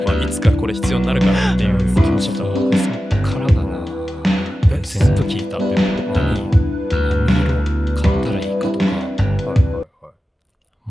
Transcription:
0.00 1.96 G3 medium
0.00 1.99 B3 medium
0.00 1.96 D4 medium
0.00 1.97 E4 medium
0.00 1.97 B4 medium
0.07 0.25 D2 loud
0.07 closed hi-hat medium
0.28 closed hi-hat soft
0.45 kick loud
0.45 closed hi-hat medium
0.83 1.93 B1 medium
0.83 snare soft
0.83 closed hi-hat medium
1.04 closed hi-hat medium
1.21 snare loud
1.21 closed hi-hat medium
1.42 closed hi-hat soft
1.59 closed hi-hat medium
1.80 closed hi-hat medium
1.96 2.15 C2 loud
1.96 2.50 G3 medium
1.96 2.50 C4 medium
1.96 2.50 D4 medium
1.96 2.51 E4 medium
1.96 2.51 B4 loud
1.96 kick loud
1.96 closed hi-hat medium
2.18 snare soft
2.18 closed hi-hat soft
2.35 closed hi-hat medium
2.54 4.60 G3 medium
2.54 4.60 C4 medium
2.54 4.61 D4 medium
2.54 4.61 E4 medium
2.54 4.61 B4 medium
2.54 closed hi-hat soft
2.73 snare loud
2.73 closed hi-hat medium
2.94 closed hi-hat soft
3.11 3.29 G1 loud
3.11 closed hi-hat medium
3.32 closed hi-hat soft
3.49 kick loud
3.49 closed hi-hat medium
3.87 closed hi-hat medium
4.08 closed hi-hat medium
4.25 snare loud
4.25 closed hi-hat medium
4.46 closed hi-hat soft
4.63 kick loud
4.63 closed hi-hat medium
4.83 closed hi-hat soft
4.99 5.18 G1 loud
4.99 5.54 G3 medium
4.99 5.54 B3 medium
4.99 5.54 D4 medium
4.99 5.54 E4 medium
4.99 5.55 B4 medium
4.99 kick loud
4.99 closed hi-hat medium
5.21 snare soft
5.21 closed hi-hat soft
5.39 closed hi-hat medium
5.58 8.00 G3 medium
5.58 8.00 B3 medium
5.58 8.01 D4 medium
5.58 8.01 E4 medium
5.58 8.01 B4 loud
5.58 closed hi-hat soft
5.76 snare loud
5.76 closed hi-hat medium
5.97 closed hi-hat soft
6.14 6.32 D2 loud
6.14 closed hi-hat medium
6.35 closed hi-hat soft
6.52 kick loud
6.52 closed hi-hat medium
6.90 8.01 D2 medium
6.90 closed hi-hat medium
7.11 closed hi-hat soft
7.28 snare loud
7.28 closed hi-hat medium
7.49 closed hi-hat soft
7.66 closed hi-hat medium
7.87 closed hi-hat soft
8.04 8.22 C2 loud
8.04 8.58 G3 medium
8.04 8.58 C4 medium
8.04 8.58 D4 medium
8.04 8.59 E4 medium
8.04 8.59 B4 loud
8.04 kick loud
8.04 closed hi-hat medium
8.25 snare soft
8.25 closed hi-hat soft
8.42 closed hi-hat medium
8.62 9.83 G3 medium
8.62 9.83 C4 medium
8.62 9.83 D4 medium
8.62 9.83 E4 medium
8.62 9.83 B4 medium
8.62 closed hi-hat soft
8.80 snare loud
8.80 closed hi-hat medium
9.01 closed hi-hat soft
9.18 9.36 G1 loud
9.18 closed hi-hat medium
9.39 closed hi-hat soft
9.56 kick loud
9.56 closed hi-hat medium

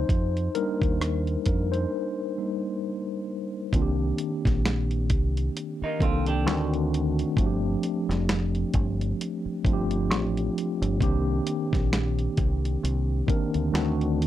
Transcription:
0.00 0.11 F#3 soft
0.00 0.11 C4 soft
0.00 0.52 D#4 medium
0.00 0.51 C5 medium
0.09 0.47 F2 medium
0.09 kick loud
0.09 closed hi-hat medium
0.37 closed hi-hat soft
0.55 2.37 G3 medium
0.55 2.37 A#3 soft
0.55 1.43 D4 medium
0.55 1.73 D#4 medium
0.55 1.42 A#4 medium
0.55 closed hi-hat medium
0.82 1.36 D#2 medium
0.82 kick medium
0.82 closed hi-hat soft
1.01 cross-stick loud
1.01 closed hi-hat medium
1.27 closed hi-hat soft
1.46 1.85 F2 medium
1.46 1.72 D4 soft
1.46 1.73 A#4 medium
1.46 kick medium
1.46 closed hi-hat medium
1.72 2.37 D#4 soft
1.72 3.24 C5 medium
1.72 closed hi-hat soft
2.38 2.79 G3 soft
2.38 2.79 A#3 soft
2.38 2.79 D#4 soft
3.72 4.11 C2 medium
3.72 5.32 D#3 medium
3.72 5.32 A#3 medium
3.72 5.33 C4 medium
3.72 5.33 D4 medium
3.72 3.82 F4 medium
3.72 kick loud
3.72 closed hi-hat medium
3.82 5.37 G4 medium
4.18 closed hi-hat medium
4.45 5.11 A#1 medium
4.45 kick medium
4.45 snare soft
4.45 closed hi-hat soft
4.66 snare loud
4.66 closed hi-hat medium
4.91 closed hi-hat soft
5.10 5.48 C2 medium
5.10 kick medium
5.10 closed hi-hat medium
5.37 closed hi-hat soft
5.57 closed hi-hat medium
5.82 6.01 A#3 medium
5.82 6.01 D#4 medium
5.82 muted fingered electric bass stroke soft
5.99 6.46 C2 medium
5.99 6.44 D#3 medium
5.99 6.46 A#3 medium
5.99 6.45 C4 medium
5.99 6.46 D4 medium
5.99 6.26 F4 medium
5.99 6.47 A4 medium
5.99 kick medium
5.99 closed hi-hat medium
6.03 6.27 C4 medium
6.26 6.71 D4 medium
6.26 6.70 G4 medium
6.26 closed hi-hat soft
6.46 7.22 D2 medium
6.46 7.26 D#3 loud
6.46 7.26 A3 medium
6.46 7.26 C4 medium
6.46 7.27 D4 medium
6.46 7.27 F#4 loud
6.46 snare loud
6.46 closed hi-hat medium
6.74 closed hi-hat soft
6.94 closed hi-hat medium
7.19 closed hi-hat soft
7.36 7.75 G1 loud
7.36 8.96 F3 medium
7.36 8.96 A3 medium
7.36 8.97 C4 medium
7.36 8.97 D4 medium
7.36 7.46 F#4 medium
7.36 kick loud
7.36 closed hi-hat medium
7.46 9.01 G4 medium
7.83 closed hi-hat medium
8.09 8.63 F1 medium
8.09 snare soft
8.09 closed hi-hat soft
8.29 snare loud
8.29 closed hi-hat medium
8.55 closed hi-hat soft
8.74 9.12 G1 medium
8.74 kick medium
8.74 closed hi-hat medium
9.01 closed hi-hat soft
9.21 closed hi-hat medium
9.46 muted fingered electric bass stroke soft
9.64 10.10 G1 medium
9.64 10.84 F3 medium
9.64 10.85 A3 medium
9.64 10.85 C4 medium
9.64 10.85 D4 medium
9.64 9.73 F4 medium
9.64 kick loud
9.64 closed hi-hat medium
9.73 10.89 G4 loud
9.91 closed hi-hat medium
10.10 10.48 A1 medium
10.10 snare loud
10.10 closed hi-hat medium
10.37 closed hi-hat soft
10.58 closed hi-hat medium
10.82 10.98 G1 medium
10.82 closed hi-hat medium
11.00 11.39 C2 loud
11.00 12.60 D#3 medium
11.00 12.60 A#3 medium
11.00 12.60 C4 medium
11.00 12.61 D4 medium
11.00 12.61 G4 loud
11.00 kick loud
11.00 closed hi-hat medium
11.47 closed hi-hat medium
11.73 12.27 A#1 medium
11.73 kick medium
11.73 snare soft
11.73 closed hi-hat soft
11.93 snare loud
11.93 closed hi-hat medium
12.19 closed hi-hat soft
12.37 12.76 C2 medium
12.37 kick medium
12.37 closed hi-hat medium
12.65 closed hi-hat soft
12.84 13.21 C2 loud
12.84 closed hi-hat medium
13.27 13.71 D#3 medium
13.27 13.73 A#3 medium
13.27 13.72 C4 medium
13.27 13.73 D4 medium
13.27 13.74 A#4 medium
13.27 kick loud
13.27 closed hi-hat medium
13.54 13.71 D2 medium
13.54 closed hi-hat soft
13.72 14.27 D2 medium
13.72 14.27 D#3 medium
13.72 14.27 A3 medium
13.72 14.27 C4 medium
13.72 14.27 D4 medium
13.72 14.27 F#4 loud
13.72 snare loud
13.72 closed hi-hat medium
14.01 closed hi-hat soft
14.22 closed hi-hat medium

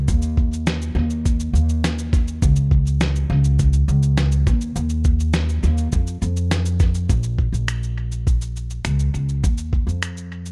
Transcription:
0.08 0.92 D#2 loud
0.08 kick loud
0.08 shaker medium
0.22 shaker medium
0.37 kick medium
0.53 shaker soft
0.67 snare loud
0.67 shaker medium
0.82 shaker soft
0.95 1.50 D#2 loud
1.10 shaker soft
1.25 kick medium
1.25 shaker medium
1.40 shaker medium
1.53 2.38 D#2 medium
1.53 shaker soft
1.69 shaker soft
1.84 snare loud
1.84 shaker medium
1.99 shaker medium
2.13 kick loud
2.13 shaker medium
2.28 shaker soft
2.42 3.26 C#2 loud
2.42 kick loud
2.42 shaker medium
2.56 shaker medium
2.71 kick medium
2.87 shaker soft
3.01 snare loud
3.01 shaker medium
3.16 shaker soft
3.30 3.84 C#2 loud
3.44 shaker medium
3.59 kick medium
3.59 shaker medium
3.73 shaker soft
3.88 4.43 C#2 loud
3.88 shaker soft
4.03 shaker soft
4.17 snare loud
4.17 shaker medium
4.32 shaker medium
4.47 4.74 D#2 medium
4.47 kick loud
4.47 shaker medium
4.61 shaker soft
4.76 5.59 D#2 loud
4.76 shaker medium
4.90 shaker medium
5.04 kick medium
5.04 shaker soft
5.20 shaker medium
5.33 snare loud
5.33 shaker medium
5.49 shaker soft
5.63 5.90 D#2 loud
5.63 shaker soft
5.78 shaker medium
5.92 6.20 F2 medium
5.92 kick medium
5.92 shaker medium
6.07 shaker medium
6.22 7.06 F2 medium
6.22 shaker medium
6.37 shaker medium
6.51 snare loud
6.51 shaker medium
6.66 shaker medium
6.80 kick medium
6.80 snare soft
6.80 shaker medium
6.94 shaker soft
7.09 7.50 A#1 medium
7.09 kick medium
7.09 shaker medium
7.23 shaker soft
7.39 kick medium
7.53 8.81 A#1 medium
7.53 shaker soft
7.68 finger snap loud
7.68 shaker medium
7.83 shaker soft
8.12 shaker soft
8.27 kick medium
8.27 shaker medium
8.41 shaker soft
8.56 shaker soft
8.70 shaker soft
8.85 9.12 C#2 medium
8.85 finger snap medium
8.85 shaker medium
8.99 shaker soft
9.14 9.41 C#2 medium
9.14 shaker soft
9.29 shaker soft
9.44 9.84 D#2 medium
9.44 kick loud
9.44 shaker medium
9.58 shaker medium
9.73 kick medium
9.87 10.51 F2 medium
9.87 shaker soft
10.02 finger snap loud
10.02 shaker medium
10.17 shaker soft
10.46 shaker soft

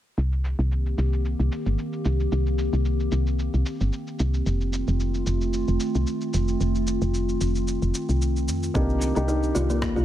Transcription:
0.18 0.55 C2 medium
0.18 4.43 D#3 medium
0.18 4.43 A#3 medium
0.18 10.05 C4 medium
0.18 4.43 G4 medium
0.18 shaker soft
0.32 shaker soft
0.44 shaker medium
0.59 0.94 C2 medium
0.59 shaker soft
0.71 shaker soft
0.86 shaker soft
0.98 1.35 C2 medium
0.98 shaker medium
1.13 shaker soft
1.25 shaker soft
1.40 1.50 C2 medium
1.40 shaker soft
1.52 shaker medium
1.66 1.76 G1 medium
1.66 shaker soft
1.78 shaker soft
1.93 shaker soft
2.05 2.28 C2 medium
2.05 shaker medium
2.20 shaker soft
2.32 2.69 C2 medium
2.32 shaker soft
2.46 shaker soft
2.59 shaker medium
2.73 3.09 C2 medium
2.73 shaker soft
2.85 shaker soft
3.00 shaker soft
3.12 3.49 C2 medium
3.12 shaker medium
3.27 shaker soft
3.39 shaker soft
3.54 3.64 C2 medium
3.54 shaker soft
3.66 shaker medium
3.81 3.91 G1 medium
3.81 shaker soft
3.93 shaker soft
4.07 shaker soft
4.19 4.42 C2 medium
4.19 shaker medium
4.34 shaker soft
4.46 4.83 F1 medium
4.46 10.05 D#3 medium
4.46 8.71 A3 medium
4.46 8.71 F4 medium
4.46 shaker soft
4.61 shaker soft
4.73 shaker medium
4.88 5.23 F1 medium
4.88 shaker soft
5.00 shaker soft
5.14 shaker soft
5.27 5.64 F1 medium
5.27 shaker medium
5.41 shaker soft
5.53 shaker soft
5.68 5.78 F1 medium
5.68 shaker soft
5.80 shaker medium
5.95 6.05 C2 medium
5.95 shaker soft
6.07 shaker soft
6.21 shaker soft
6.34 6.56 F1 medium
6.34 shaker medium
6.48 shaker soft
6.61 6.98 F1 medium
6.61 shaker soft
6.75 shaker soft
6.87 shaker medium
7.02 7.37 F1 loud
7.02 shaker soft
7.14 shaker soft
7.29 shaker soft
7.41 7.78 F1 medium
7.41 shaker medium
7.55 shaker soft
7.68 shaker soft
7.82 7.92 F1 medium
7.82 shaker soft
7.95 shaker medium
8.09 8.50 C2 medium
8.09 shaker soft
8.22 shaker soft
8.36 shaker soft
8.48 8.70 F2 medium
8.48 shaker medium
8.63 shaker soft
8.74 9.12 C2 medium
8.74 9.12 A#3 medium
8.74 10.05 A#3 medium
8.74 9.27 C4 medium
8.74 9.13 D4 medium
8.74 9.13 D#4 medium
8.74 10.05 G4 medium
8.74 9.13 G4 medium
8.74 kick loud
8.74 shaker soft
8.90 shaker soft
9.01 shaker medium
9.15 9.52 C2 medium
9.15 9.26 A#3 medium
9.15 9.26 D4 medium
9.15 9.26 D#4 medium
9.15 9.27 G4 medium
9.15 shaker soft
9.28 9.37 D#4 medium
9.28 shaker soft
9.43 shaker soft
9.55 9.93 C2 medium
9.55 9.69 F4 medium
9.55 shaker medium
9.70 9.77 A#3 medium
9.70 shaker soft
9.82 9.95 A#3 medium
9.82 kick loud
9.82 cross-stick medium
9.82 shaker soft
9.96 10.05 C2 medium
9.96 10.05 F4 medium
9.96 shaker soft

